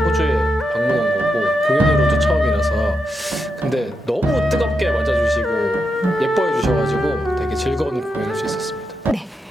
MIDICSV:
0, 0, Header, 1, 5, 480
1, 0, Start_track
1, 0, Tempo, 604230
1, 1436, Time_signature, 4, 2, 24, 8
1, 7239, End_track
2, 0, Start_track
2, 0, Title_t, "Ney"
2, 0, Program_c, 0, 77
2, 6, Note_on_c, 0, 69, 92
2, 483, Note_on_c, 0, 74, 105
2, 495, Note_off_c, 0, 69, 0
2, 1333, Note_off_c, 0, 74, 0
2, 1333, Note_on_c, 0, 75, 105
2, 1563, Note_off_c, 0, 75, 0
2, 1563, Note_on_c, 0, 74, 105
2, 1809, Note_off_c, 0, 74, 0
2, 1809, Note_on_c, 0, 75, 105
2, 2040, Note_off_c, 0, 75, 0
2, 2040, Note_on_c, 0, 74, 105
2, 2879, Note_off_c, 0, 74, 0
2, 3358, Note_on_c, 0, 75, 105
2, 3841, Note_on_c, 0, 74, 100
2, 3853, Note_off_c, 0, 75, 0
2, 4323, Note_on_c, 0, 70, 95
2, 4335, Note_off_c, 0, 74, 0
2, 4797, Note_on_c, 0, 69, 94
2, 4808, Note_off_c, 0, 70, 0
2, 5268, Note_off_c, 0, 69, 0
2, 5273, Note_on_c, 0, 67, 94
2, 5762, Note_on_c, 0, 66, 77
2, 5773, Note_off_c, 0, 67, 0
2, 6241, Note_on_c, 0, 67, 79
2, 6253, Note_off_c, 0, 66, 0
2, 6289, Note_on_c, 0, 66, 71
2, 6301, Note_off_c, 0, 67, 0
2, 6353, Note_on_c, 0, 67, 86
2, 6365, Note_off_c, 0, 66, 0
2, 6594, Note_on_c, 0, 69, 77
2, 6605, Note_off_c, 0, 67, 0
2, 6957, Note_off_c, 0, 69, 0
2, 7191, Note_on_c, 0, 75, 107
2, 7239, Note_off_c, 0, 75, 0
2, 7239, End_track
3, 0, Start_track
3, 0, Title_t, "Upright bass"
3, 0, Program_c, 1, 32
3, 0, Note_on_c, 1, 38, 107
3, 447, Note_off_c, 1, 38, 0
3, 1438, Note_on_c, 1, 38, 93
3, 2365, Note_off_c, 1, 38, 0
3, 3361, Note_on_c, 1, 38, 82
3, 4287, Note_off_c, 1, 38, 0
3, 5283, Note_on_c, 1, 38, 86
3, 6210, Note_off_c, 1, 38, 0
3, 7199, Note_on_c, 1, 38, 92
3, 7239, Note_off_c, 1, 38, 0
3, 7239, End_track
4, 0, Start_track
4, 0, Title_t, "Darbuka"
4, 477, Note_on_c, 9, 62, 27
4, 557, Note_off_c, 9, 62, 0
4, 713, Note_on_c, 9, 63, 70
4, 793, Note_off_c, 9, 63, 0
4, 956, Note_on_c, 9, 63, 70
4, 1035, Note_off_c, 9, 63, 0
4, 1433, Note_on_c, 9, 64, 101
4, 1512, Note_off_c, 9, 64, 0
4, 1680, Note_on_c, 9, 63, 70
4, 1759, Note_off_c, 9, 63, 0
4, 1920, Note_on_c, 9, 62, 26
4, 2000, Note_off_c, 9, 62, 0
4, 2161, Note_on_c, 9, 62, 26
4, 2240, Note_off_c, 9, 62, 0
4, 2399, Note_on_c, 9, 62, 27
4, 2478, Note_off_c, 9, 62, 0
4, 2635, Note_on_c, 9, 63, 67
4, 2715, Note_off_c, 9, 63, 0
4, 2874, Note_on_c, 9, 63, 55
4, 2954, Note_off_c, 9, 63, 0
4, 2998, Note_on_c, 9, 62, 65
4, 3078, Note_off_c, 9, 62, 0
4, 3111, Note_on_c, 9, 63, 71
4, 3190, Note_off_c, 9, 63, 0
4, 3233, Note_on_c, 9, 62, 73
4, 3312, Note_off_c, 9, 62, 0
4, 3354, Note_on_c, 9, 64, 83
4, 3434, Note_off_c, 9, 64, 0
4, 3475, Note_on_c, 9, 62, 23
4, 3554, Note_off_c, 9, 62, 0
4, 3594, Note_on_c, 9, 63, 65
4, 3673, Note_off_c, 9, 63, 0
4, 3718, Note_on_c, 9, 62, 25
4, 3797, Note_off_c, 9, 62, 0
4, 3953, Note_on_c, 9, 62, 26
4, 4032, Note_off_c, 9, 62, 0
4, 4078, Note_on_c, 9, 62, 27
4, 4158, Note_off_c, 9, 62, 0
4, 4559, Note_on_c, 9, 63, 62
4, 4638, Note_off_c, 9, 63, 0
4, 4798, Note_on_c, 9, 63, 60
4, 4877, Note_off_c, 9, 63, 0
4, 4915, Note_on_c, 9, 62, 25
4, 4995, Note_off_c, 9, 62, 0
4, 5159, Note_on_c, 9, 62, 25
4, 5239, Note_off_c, 9, 62, 0
4, 5281, Note_on_c, 9, 64, 85
4, 5360, Note_off_c, 9, 64, 0
4, 5400, Note_on_c, 9, 62, 27
4, 5479, Note_off_c, 9, 62, 0
4, 5523, Note_on_c, 9, 63, 60
4, 5603, Note_off_c, 9, 63, 0
4, 5647, Note_on_c, 9, 62, 27
4, 5726, Note_off_c, 9, 62, 0
4, 5882, Note_on_c, 9, 62, 26
4, 5962, Note_off_c, 9, 62, 0
4, 6005, Note_on_c, 9, 62, 26
4, 6084, Note_off_c, 9, 62, 0
4, 6479, Note_on_c, 9, 63, 58
4, 6559, Note_off_c, 9, 63, 0
4, 6716, Note_on_c, 9, 63, 57
4, 6796, Note_off_c, 9, 63, 0
4, 6842, Note_on_c, 9, 62, 24
4, 6922, Note_off_c, 9, 62, 0
4, 7088, Note_on_c, 9, 62, 24
4, 7168, Note_off_c, 9, 62, 0
4, 7204, Note_on_c, 9, 64, 83
4, 7239, Note_off_c, 9, 64, 0
4, 7239, End_track
5, 0, Start_track
5, 0, Title_t, "Frame drum"
5, 710, Note_on_c, 9, 64, 75
5, 790, Note_off_c, 9, 64, 0
5, 950, Note_on_c, 9, 64, 71
5, 1029, Note_off_c, 9, 64, 0
5, 1430, Note_on_c, 9, 64, 101
5, 1509, Note_off_c, 9, 64, 0
5, 1670, Note_on_c, 9, 64, 73
5, 1750, Note_off_c, 9, 64, 0
5, 2633, Note_on_c, 9, 64, 72
5, 2712, Note_off_c, 9, 64, 0
5, 2874, Note_on_c, 9, 64, 78
5, 2953, Note_off_c, 9, 64, 0
5, 3358, Note_on_c, 9, 64, 90
5, 3437, Note_off_c, 9, 64, 0
5, 3599, Note_on_c, 9, 64, 73
5, 3679, Note_off_c, 9, 64, 0
5, 4558, Note_on_c, 9, 64, 69
5, 4637, Note_off_c, 9, 64, 0
5, 4797, Note_on_c, 9, 64, 64
5, 4876, Note_off_c, 9, 64, 0
5, 5270, Note_on_c, 9, 64, 95
5, 5349, Note_off_c, 9, 64, 0
5, 5511, Note_on_c, 9, 64, 64
5, 5591, Note_off_c, 9, 64, 0
5, 6472, Note_on_c, 9, 64, 68
5, 6552, Note_off_c, 9, 64, 0
5, 6714, Note_on_c, 9, 64, 62
5, 6793, Note_off_c, 9, 64, 0
5, 7194, Note_on_c, 9, 64, 97
5, 7239, Note_off_c, 9, 64, 0
5, 7239, End_track
0, 0, End_of_file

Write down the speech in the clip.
호주에 방문한 거고 공연으로도 처음이라서 근데 너무 뜨겁게 맞아주시고 예뻐해 주셔가지고 되게 즐거운 공연할 수 있었습니다. 네.